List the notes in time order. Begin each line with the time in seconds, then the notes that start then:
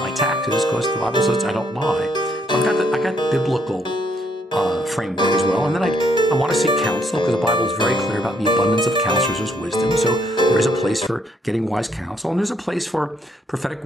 Already playing: C3 C4 D#5
0.19 D5
0.51 D#3 C5
0.84 G4
1.14 G3 A4
1.82 D#3
2.15 G4
2.49 D3 A3 F#4
3.18 D#3
3.85 F#3
4.52 D#3
5.18 G2 A#3 G4
5.24 F4
5.32 G4
5.83 D#2
6.00 A#4
6.17 A4
6.49 D2 A#4
6.67 D5
6.84 C5
7.15 F2
7.47 D5
7.80 G2 C4 D#5
8.46 A#2 D5
8.78 D#5
8.95 D5
9.09 C3 C5
9.16 D5
9.24 C5
9.73 A2
9.91 A#4
10.06 A4
10.38 F#2 C4 A4
11.02 G2